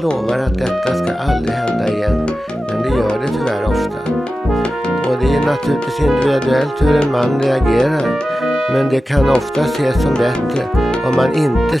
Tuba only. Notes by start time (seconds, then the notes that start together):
0.11 C#2
0.50 F#2
0.89 F2
1.28 D#2
1.68 A#1
2.08 D#2
2.47 A#1
2.66 A1
2.86 G#1
3.26 D#2
3.66 G#1
4.05 D#2
4.45 A#1
4.84 F2
5.23 A#1
5.63 A#1
6.03 G#1
6.41 D#2
6.81 G#1
7.20 G#1
7.59 A#1
8.00 A#1
9.18 G#1
9.58 D#2
9.97 G#1
10.34 A1
10.74 A#1
11.13 F2
11.52 A#1